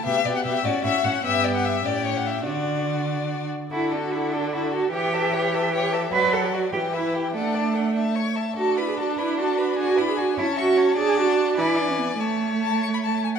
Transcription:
X:1
M:6/8
L:1/16
Q:3/8=99
K:D
V:1 name="Violin"
e2 d f e2 d2 e2 f2 | e2 d f e2 d2 c f e2 | d8- d2 z2 | A2 F2 A2 F2 A2 F2 |
c2 e2 c2 e2 c2 e2 | d2 f2 d2 g2 e2 g2 | f2 a2 f2 a2 c'2 a2 | [K:A] a2 b2 a2 b2 a2 b2 |
g2 b2 g2 a2 c'2 a2 | a6 g6 | a4 a2 c' b a2 g f |]
V:2 name="Violin"
G2 G2 G2 F2 F2 F2 | G6 G6 | F8- F2 z2 | F2 A2 F2 A2 F2 A2 |
G2 A2 G2 A2 G2 A2 | F2 A2 F2 G2 B2 G2 | A2 d2 A2 e2 c2 e2 | [K:A] A2 B2 A2 B2 A2 B2 |
G2 B2 G2 c2 e2 c2 | d6 d6 | c8- c2 z2 |]
V:3 name="Cello"
B,,2 B,,2 B,,2 A,,2 A,,2 A,,2 | G,,6 A,,6 | D,8- D,2 z2 | E2 D F E2 D2 E2 F2 |
G8- G2 z2 | B2 A G F2 G2 E4 | D6 z6 | [K:A] F2 E G F2 E2 F4 |
F2 E G F2 E2 F4 | G2 F4 E2 D C B,2 | A,8- A,2 z2 |]
V:4 name="Viola"
B,2 B,2 B,2 C2 C2 C2 | B,6 C6 | D8- D2 z2 | D,12 |
E,12 | F,6 E,6 | A,8- A,2 z2 | [K:A] D12- |
D6 C6 | D6 E,6 | A,8- A,2 z2 |]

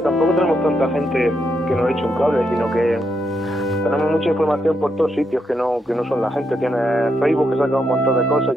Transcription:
X:1
M:3/4
L:1/8
Q:1/4=62
K:C
V:1 name="French horn section"
c6 | B4- B z | z2 G2 e2 |]
V:2 name="Flugelhorn"
G2 G2 A2 | B4- B z | g2 e e3 |]
V:3 name="Euphonium"
E D C2 B, A, | G,4- G, z | C D E C G E |]
V:4 name="Euphonium" clef=bass
G,3 z A,2 | G,4- G, z | C6 |]
V:5 name="Tuba" clef=bass
E,,4 F,,2 | G,,4- G,, z | C,,6 |]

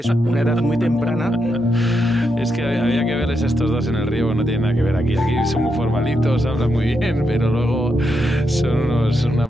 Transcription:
X:1
M:4/4
L:1/16
Q:1/4=76
K:Bb
V:1 name="Grand piano"
z16 | z8 z2 a g f2 e2 | z16 |]
V:2 name="Grand piano" clef=bass
B,, F, B, D B, F, B, F, B,, F, B, D B, F, B, F, | E,, B,, E, G, E, B,, E, B,, E,, B,, E, G, E, B,, E, B,, | D,, B,, D, F, D, B,, D, B,, D,, B,, D, F, D, B,, D, B,, |]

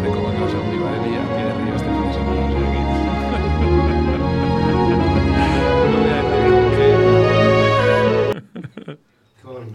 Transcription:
X:1
M:6/8
L:1/16
Q:3/8=72
K:C#mix
V:1 name="Violin section"
e6 f6 | e6 e6 | g6 g6 | [K:Alyd] g6 f6 |
d12 |]
V:2 name="Violin section"
B6 A2 c2 c2 | A6 G6- | G6 A6 | [K:Alyd] G6 F6 |
c12 |]
V:3 name="Viola section"
G2 F D E2 C6 | D2 C2 F2 E2 D2 C2 | F2 E C D ^B, C3 D F E | [K:Alyd] E C D2 B2 A2 G2 F2 |
G2 F2 d2 c2 B2 A G |]
V:4 name="Cello section" clef=bass
G,,6 A,,6 | C,,12 | D,,6 E,,6 | [K:Alyd] C,6 A,,6- |
A,,12 |]
V:5 name="Double bass section" clef=bass
G,,,6 A,,,6 | C,,12 | D,,6 E,,,6 | [K:Alyd] C,,6 A,,,6- |
A,,,12 |]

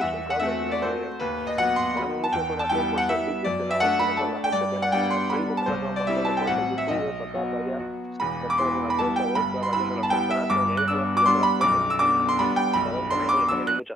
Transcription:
X:1
M:3/4
L:1/16
Q:1/4=158
K:Em
V:1 name="Grand piano"
e3 f e3 d c4 | B3 ^d f2 c'2 b3 a | g3 a g3 f e4 | d3 e f2 b2 a3 g |
d3 f g2 c'2 b3 a | c3 d e2 a g f3 e | ^d8 z4 | b3 d' c'3 b a2 g2 |
b3 c' b3 a g2 e2 | d'3 f' e'3 d' c'2 b2 | d'3 e' d'3 c' b2 g2 | [K:Bphr] b4 c'2 d'2 e'2 f'2 |]
V:2 name="Grand piano"
E,,4 [A,CF]4 [A,CF]4 | ^D,,4 [F,B,F]4 [F,B,F]4 | E,,4 [G,B,E]4 [G,B,E]4 | F,,4 [A,D]4 [A,D]4 |
G,,4 [G,B,D]4 [G,B,D]4 | C,,4 [G,CE]4 [A,,,F,CF]4 | B,,,4 [F,B,F]4 [F,B,F]4 | [E,,,E,,]4 [B,E]4 [G,B,E]4 |
[G,,,G,,]4 [B,E]4 [G,B,E]4 | [G,,,G,,]4 [B,D]4 [G,B,D]4 | [B,,,,B,,,]4 [B,D]4 [G,B,D]4 | [K:Bphr] [B,,,,B,,,]4 [B,D]4 [F,B,D]4 |]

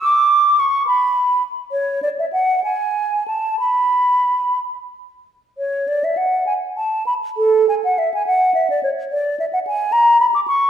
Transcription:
X:1
M:6/8
L:1/16
Q:3/8=68
K:Bdor
V:1 name="Flute"
d'4 c'2 b4 z2 | c2 d e f2 g4 a2 | b6 z6 | c2 d e f2 g2 a2 b2 |
A2 g f e g f2 e d c2 | d2 e f g2 _b2 =b d' c'2 |]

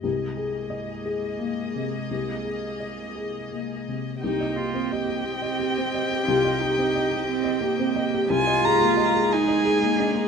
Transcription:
X:1
M:6/8
L:1/16
Q:3/8=59
K:Cm
V:1 name="Violin"
z12 | z12 | g12- | g12 |
a2 b2 b2 a6 |]
V:2 name="Felt piano"
C,,2 A2 e2 A2 B,2 C,2 | C,,2 A2 e2 A2 B,2 C,2 | C,, e G C e G2 e G C e G | C,, e G C e G2 e G C e G |
C,, e A B, e A2 e A B, e A |]
V:3 name="Viola"
z12 | z12 | E2 F2 G8- | G12- |
G6 A6 |]
V:4 name="String section"
[B,Ae]12- | [B,Ae]12 | [CGe]12- | [CGe]12 |
[A,B,E]12 |]
V:5 name="Cello"
A,12- | A,8- A,2 z2 | B,6 C6 | F2 E4 C2 B,4 |
F6 E4 D B, |]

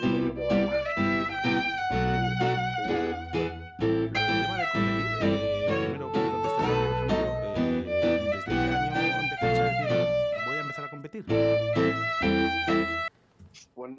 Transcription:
X:1
M:4/4
L:1/16
Q:"Swing" 1/4=128
K:Em
V:1 name="Violin"
z2 d4 e4 g4 f2- | f12- f2 z2 | z2 g4 e6 d4 | ^c2 A12 z2 |
z2 d4 e2 f4 g4 | =f4 d4 e4 z4 | [K:Am] d4 e4 g4 e4 |]
V:2 name="Steel-string acoustic guitar"
c z12 z3 | z16 | z16 | z6 ^c2 B4 ^d4- |
^d z12 z3 | z16 | [K:Am] z16 |]
V:3 name="Steel-string acoustic guitar"
[C,G,B,EG]2 z2 [C,G,B,EG]2 z2 [C,G,B,EG]2 z2 [C,G,B,EG]2 z2 | [B,,F,A,DF]2 z2 [B,,F,A,DF]2 z2 [E,B,D^G]2 z2 [E,B,DG]2 z2 | [E,G,CEA]2 z2 [E,G,CEA]2 z2 [E,G,CEA]2 z2 [E,G,CEA]2 z2 | [^C,E,A,^CF]2 z2 [C,E,A,CF]2 z2 [B,,F,A,^DF]2 z2 [B,,F,A,DF]2 z2 |
[E,B,DG]2 z2 [E,B,DG]2 z2 [E,B,DG]2 z2 [E,B,DG]2 z2 | [B,,=F,A,DA]2 z2 [B,,F,A,DA]2 z8 z2 | [K:Am] [E,G,CEA]2 z2 [E,G,CEA]2 z2 [E,G,CEA]2 z2 [E,G,CEA]2 z2 |]
V:4 name="Upright bass" clef=bass
C,,8 G,,,8 | B,,,8 E,,8 | A,,,8 A,,,4 G,,,4 | F,,,8 B,,,8 |
E,,8 B,,,8 | B,,,8 z8 | [K:Am] A,,,8 E,,8 |]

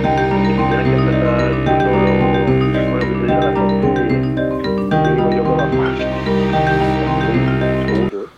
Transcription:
X:1
M:3/4
L:1/16
Q:1/4=111
K:Cm
V:1 name="Celesta"
e z b z4 z e z3 | e z b z4 z e z3 | e z b z4 z e z3 | e z g z4 z e z3 |
e z g z4 z e z3 |]
V:2 name="Marimba"
g z d z g z G z d z B z | g z d z g z G z d z B z | g z d z g z G z d z B z | g z e z g z G z e z B z |
g z e z g z G z e z B z |]
V:3 name="Marimba"
G G D B C G c E G C B D | G G D B C G c E G C B D | G G D B C G c E G C B D | G G E B C G c F G C B E |
G G E B C G c F G C B E |]
V:4 name="String section"
[EB]8- [EB]3 z | z12 | z12 | [EG]12- |
[EG]8- [EG]3 z |]
V:5 name="Grand piano" clef=bass
D, z G, z D, z C, z C z G, z | D, z G, z D, z C, z C z G, z | D, z G, z D, z C, z C z G, z | E, z G, z E, z C, z C z G, z |
E, z G, z E, z C, z C z G, z |]
V:6 name="Cello" clef=bass
C,,12- | C,,12- | C,,12 | C,,12- |
C,,12 |]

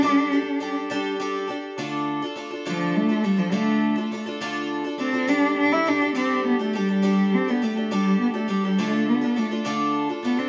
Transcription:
X:1
M:6/8
L:1/16
Q:3/8=69
K:Ddor
V:1 name="Upright piano"
d'8 z4 | z12 | z12 | z12 |
z12 | z12 |]
V:2 name="Twelve-string acoustic guitar"
[G,DGA]2 [DGA]2 [G,DGA]2 [G,DGA]2 [G,DGA]2 [DGA]2 | [D,A,DFA]3 [DFA] [A,DFA] [DFA] [D,A,DFA]3 [DFA] [A,DFA] [DFA] | [D,A,DFA]3 [DFA] [A,DFA] [DFA] [D,A,DFA]3 [DFA] [A,DFA] [DFA] | [G,DGA]3 [DGA] [G,DGA] [DGA] [G,DGA]3 [DGA] [G,DGA] [DGA] |
[G,DGA]3 [DGA] [G,DGA] [DGA] [G,DGA]3 [DGA] [G,DGA] [DGA] | [D,A,DFA]3 [DFA] [A,DFA] [DFA] [D,A,DFA]3 [DFA] [A,DFA] [DFA] |]
V:3 name="Cello"
D8- D2 z2 | z6 F,2 A,2 G, F, | A,4 z6 C2 | D2 D E D2 C2 B, A, G,2- |
G,2 C B, A,2 G,2 B, A, G,2 | A,2 B,2 A,2 z4 B, C |]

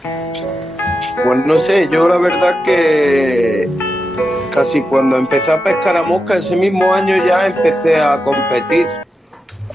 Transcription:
X:1
M:4/4
L:1/8
Q:1/4=80
K:E
V:1 name="Felt piano"
z c2 B B2 c B | z c2 B B2 c B | z c2 B B2 c B |]
V:2 name="Clean electric guitar"
E,2 G B, F, B, G E | F,,2 A A, E, A, A C | G,,2 G B, G, B, G D |]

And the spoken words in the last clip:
Pues no sé, yo la verdad que casi cuando empecé a pescar a mosca, ese mismo año ya empecé a competir.